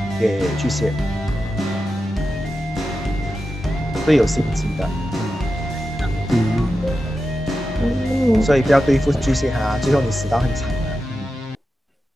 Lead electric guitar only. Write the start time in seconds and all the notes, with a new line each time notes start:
0.11 E5
2.16 D#5
2.45 F5
3.35 G5
3.65 F5
4.54 G5
4.82 A#5
5.41 F5
6.88 C5
7.17 D#5
8.04 F5
8.62 D#5
9.06 D5
9.22 D#5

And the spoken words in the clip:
给巨蟹，最有心机的，嗯，嗯，嗯，所以不要对付巨蟹哈，最后你死到很惨啊，嗯